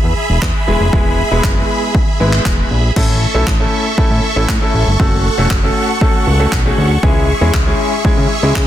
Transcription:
Already playing: G#4 E5 B5
0.04 E2
0.30 E1
0.42 E2, kick, clap
0.67 E1 G#3 B3 E4 G#4
0.80 F1
0.93 E1 G#3 B3 E4 G#4, kick
1.31 E1 G#3 B3 E4 G#4
1.44 F#1, kick, clap
1.95 kick
2.20 G#1 G#3 B3 E4 B4
2.33 clap
2.45 E1, kick, clap
2.71 A#1
2.96 A1 A3 C#4 E4 A4 E5 C#6, kick, crash
3.34 B1 A3 C#4 E4 A4
3.47 A1, kick, clap
3.60 A3 C#4 E4 A4
3.98 A2 A3 C#4 E4 A4, kick
4.11 A2
4.36 A1 A3 C#4 E4 A4
4.49 A2, kick, clap
4.61 A3 C#4 E4 A4
4.74 A1
4.87 G1
5.00 F#1 A3 C#4 F#4 A4 F#5, kick
5.38 E1 A3 C#4 F#4 A4
5.50 F#1, kick, clap
5.63 A3 C#4 F#4 A4
6.01 A3 C#4 F#4 A4, kick
6.27 C#2
6.39 A3 C#4 F#4 A4
6.52 B1, kick, clap
6.65 A3 C#4 F#4 G#4
6.78 D2
7.03 C#2 G#3 C#4 E4 G#4 E5, kick
7.41 E2 G#3 C#4 E4 G#4
7.54 C#2, kick, clap
7.66 G#3 C#4 E4 G#4
8.05 C#3 G#3 C#4 E4 G#4, kick
8.17 C#3
8.43 C#2 G#3 C#4 E4 G#4
8.56 C#3, kick, clap

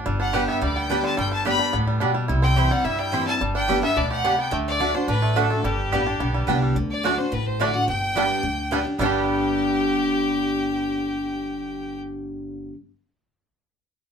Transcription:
Already playing: D4
0.06 G1 G2 G3
0.20 D4 F#5
0.33 G3 B3 D4 G4 D5 G5
0.48 B3 E5
0.62 D2 D3 G3 D5
0.76 B3 G5
0.89 G3 B3 D4 G4 D5 G5
1.04 D3 A5
1.17 G1 G2 G3 G5
1.32 D4 A5
1.45 G3 B3 D4 G4 D5 G5 B5
1.59 D4
1.73 D2 A2 B3
1.87 G3
2.00 B2 B3 D4 G4 D5 G5
2.14 G3
2.28 C2 C3 E4
2.42 C4 G5
2.56 E3 G3 C4 E4 G4 C5 G5
2.70 G3 C4 E4 F#5
2.84 G2 E4 E5
2.99 G3 G5
3.12 E3 G3 C4 E4 C5 G5
3.27 G3 C4 E4 A5
3.41 G1 G2 G3
3.55 D4 G5
3.68 G3 B3 D4 G4 D5 G5
3.82 B3 D4 G4 E5
3.96 D2 B2 D4 D5
4.11 G4 F#5
4.24 C3 B3 D4 G4 D5 G5
4.36 B3 F#5 G5
4.40 G5
4.51 D2 D3 A3
4.68 D5
4.79 D3 A3 D4 F#4 D5 F#5
4.94 D4 F#4 C5
5.08 A1 A2 D4 B4
5.22 A3
5.36 D3 A3 D4 F#4 A4 D5 F#5
5.50 A3 D4 F#4
5.64 G1 G2 G3 G4
5.92 A1 G3 B3 D4 G4 D5 G5
6.06 D4 G4
6.20 B1 D3 B3
6.34 G3
6.47 C2 G3 B3 D4 G4 D5 G5
6.62 G3
6.75 D2 D3
6.91 D5
7.03 D3 A3 D4 F#4 D5 F#5
7.18 D4 F#4 C5
7.32 A1 A2 B4
7.46 C5
7.60 D3 A3 D4 F#4 D5 F#5
7.74 D4 F#4 F#5
7.88 G1 G2 G5
8.15 G3 B3 D4 G4 D5 G5
8.43 D2 D3
8.71 G3 B3 D4 G4 D5 G5
8.84 D4 G4
8.98 G1 G2 D3 G3 B3 D4 G4 D5 G5
9.03 D4 G4

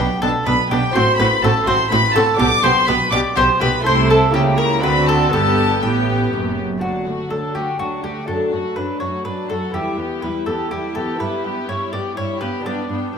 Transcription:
Already playing: B3 D4 G4
0.00 B2 G5
0.22 B1 B2 B3 D4 A4 A5
0.46 B1 B2 B3 D4 B4 B5
0.70 B1 B2 B3 D4 G4 G5
0.91 A1 A2 C4 F#4 C6
0.95 A2 C5
1.18 A1 A2 C4 F#4 B4 B5
1.43 A1 A2 C4 F#4 A4 A5
1.67 A1 A2 C4 F#4 C5 C6
1.91 A1 A2 C4 F#4 B4 B5
2.14 A1 A2 C4 F#4 A4 A5
2.35 B2 B3 D4 G4 D6
2.39 B1 B2 G4 D5
2.63 B1 B2 B3 G4 C5 C6
2.87 B1 B2 B3 G4 B4 B5
3.11 B1 B2 B3 G4 D5 D6
3.36 B1 B2 B3 G4 C5 C6
3.60 B1 B2 B3 G4 B4 B5
3.80 A3 E4 A4
3.85 C2 C3 A3 E4 C5 C6
4.10 A4 A5
4.29 A#3 E4 G4
4.33 C#2 C#3 A#3 E4 G4 G5
4.58 A#4 A#5
4.79 D2 C4 D4 F#4
4.83 D3 C4 F#4 B4 B5
5.08 A4 A5
5.29 B3 D4 G4
5.33 G1 G2 B3 G4 A4 A5
5.83 A1 A2 B3 G4 G5
6.32 F#1 F#2
6.78 A3 D4 F#4
6.82 D2 F#3 D4 A5
7.06 D2 A3 F#4 F#5
7.30 D2 F#3 D4 A4 A5
7.55 D2 A3 F#4 G4 F#5
7.79 D2 F#3 D4 F#4 A5
8.03 D2 A3 F#4 G4 F#5
8.24 A3 D4 F#4 A4 A5
8.28 F#2 F#3 D4
8.52 F#2 A3 F#4 F#5
8.76 F#2 F#3 D4 B4 A5
9.00 F#2 A3 F#4 C#5 F#5
9.25 F#2 F#3 D4 B4 A5
9.50 F#2 A3 F#4 A4 F#5
9.70 B3 E4 G4
9.74 E2 G3 E5
9.98 E2 B3 G4 G5
10.22 E2 G3 E4 B4 E5
10.46 E2 B3 G4 A4 G5
10.71 E2 G3 E4 G4 E5
10.95 E2 B3 G4 A4 G5
11.16 B3 E4 G4 E5
11.20 G2 G3 E4 B4
11.44 G2 B3 G4 G5
11.68 G2 G3 E4 C#5 E5
11.92 G2 B3 G4 D5 G5
12.17 G2 G3 E4 C#5 E5
12.40 G2 B3 G4 B4 G5
12.60 B3 D4 G4
12.65 G2 B3 D4 D5 G5
12.89 G2 B3 D4 G5
13.13 G2 B3 D4 G5

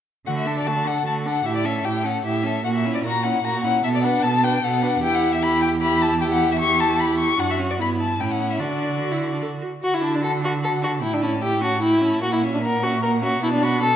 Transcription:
0.26 D3 A3 F#4 F#5
0.37 E5
0.46 D4 A4
0.57 D5
0.66 D3 A3 F#4 A5
0.86 D4 A4 F#5
1.06 D3 A3 F#4 A5
1.26 D4 A4 F#5
1.45 A2 E4 G4 E5
1.56 D5
1.64 C#4 A4 E5
1.84 A2 E4 G4 G5
2.03 C#4 A4 F#5
2.25 A2 E4 G4 E5
2.44 C#4 A4
2.65 A#2 A#3 F#4 F#5
2.75 E5
2.85 C#4 E4
2.95 D5
3.04 A#2 A#3 F#4 A#5
3.23 C#4 E4 F#5
3.44 A#2 A#3 F#4 A#5
3.64 C#4 E4 F#5
3.84 B2 B3 A4 E5
3.95 D5
4.03 D4 B4 F#5
4.23 B2 B3 A4 A5
4.43 D4 B4 G5
4.62 B2 B3 A4 F#5
4.82 D4 B4
5.01 E2 E4 G4 G5
5.15 F#5
5.33 E5
5.40 E4 G4 B5
5.62 G5
5.81 E4 G4 B5
6.02 A5
6.20 E4 G4 G5
6.32 F#5
6.52 E5
6.60 E4 G4 C#6
6.80 A5
7.00 B5
7.19 C#6
7.38 F#2 D4 F#4 F#5
7.50 E5
7.58 C#4
7.70 D5
7.79 G2 B3 E4 B5
8.01 A5
8.19 A2 C#4 E4 G5
8.31 F#5
8.51 E5
8.59 D3 D4 F#4 D5
9.01 F#4
9.12 E4
9.33 D4
9.42 A4
9.62 F#4
9.82 D3 F#4 F#5
9.94 E4
10.02 D4 A5
10.15 D4
10.22 F#4 A4 F#5
10.42 D4 F#4 A5
10.62 F#4 A4 F#5
10.82 D4 F#4 A5
11.02 A2 E4 G5
11.13 D4
11.22 C#4 E4 A5
11.42 E4 G4 G5
11.61 C#4 F#4 A5
11.82 E4 G5
12.01 C#4 A5
12.22 A#2 A#3 F#4 F#5
12.33 E4
12.42 C#4 E5
12.53 D4
12.62 A#3 A#4 F#5
12.83 C#4 F#4 E5
13.01 A#3 A#4 F#5
13.21 C#4 F#4 E5
13.42 B2 B3 E4 A5
13.53 D4
13.62 D4 F#4 B5
13.82 B3 A4 A5

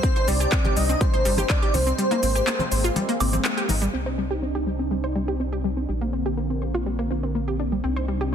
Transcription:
Already playing: C4 C5
0.03 C3 C4 D4 D#4, kick, closed hi-hat, shaker
0.16 C5, closed hi-hat, high bongo
0.28 C2 G3 D5, open hi-hat, shaker
0.40 G4, closed hi-hat, shaker
0.52 C4, kick, clap, closed hi-hat, shaker
0.64 G4, closed hi-hat, high conga, low conga
0.76 C2 G3 D#5, open hi-hat, shaker
0.89 C4, closed hi-hat, shaker
1.01 G3 C5, kick, closed hi-hat, high conga, shaker
1.14 C5, closed hi-hat, low conga
1.25 G1 G3, open hi-hat, shaker
1.37 G4, closed hi-hat, high bongo, high conga, shaker
1.50 C4 D5, kick, clap, closed hi-hat, shaker
1.62 G4, closed hi-hat, high woodblock
1.74 C2 G3 C5, open hi-hat, high conga, low conga, shaker
1.87 C4, closed hi-hat, shaker
1.98 G3 G#3 A#3 C4, closed hi-hat, shaker
2.11 A#3, closed hi-hat, high bongo
2.23 G#1 C4, open hi-hat, shaker
2.35 G4, closed hi-hat, shaker
2.47 A#3, clap, closed hi-hat, shaker
2.59 C4, closed hi-hat, high conga, low conga
2.72 G#1 C5, open hi-hat, shaker
2.84 F4, closed hi-hat, shaker
2.96 G3, closed hi-hat, high conga, shaker
3.09 A#3, closed hi-hat
3.20 G#1 C4, open hi-hat, low conga, high woodblock, shaker
3.33 C4, closed hi-hat, high conga, shaker
3.45 A#3, clap, closed hi-hat, shaker
3.57 G4, closed hi-hat
3.69 G#1 D#4, open hi-hat, high bongo, high conga, shaker
3.82 G3, closed hi-hat, shaker
3.93 C2 C3 C4 D4 D#4
4.06 C5
4.18 G3
4.31 G4
4.42 C4
4.55 G4
4.67 G3
4.79 C4
4.91 G3
5.04 C5
5.15 G3
5.28 G4
5.40 C4
5.53 G4
5.64 G3
5.77 C4
5.89 A#1 D3 G3 A#3 C4
6.01 A#3
6.13 C4
6.26 G4
6.37 A#3
6.50 C4
6.62 C5
6.74 F4
6.86 G3
6.99 A#3
7.11 C4
7.23 C4
7.35 A#3
7.48 G4
7.59 D4
7.72 G3
7.84 C2 C3 C4 D4 D#4
7.96 C5
8.08 G3
8.21 G4

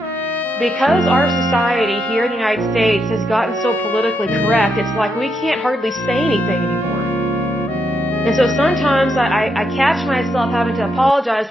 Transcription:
0.02 D#4 D#5
0.45 C4
0.86 F2 F3 A3 F5
1.73 F5
2.56 A#1 F3 A#3 C#4
3.42 F#4 C#5
3.85 F4
4.26 C2 D#3 A3 D#4 D#5
4.68 G4
5.11 A4
5.74 C5
5.97 A#1 F3 A#3 F4
6.82 C#2 F3 A#3 C#5
7.68 D#2 F#3 C4 F#4 D#5
8.12 G#4
8.55 G#3 F#4
8.99 C5
9.43 F2 A#3 C#4 F4
10.33 A#4

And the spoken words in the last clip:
Because our society here in the United States has gotten so politically correct, it's like we can't hardly say anything anymore. And so sometimes I, I, I catch myself having to apologize.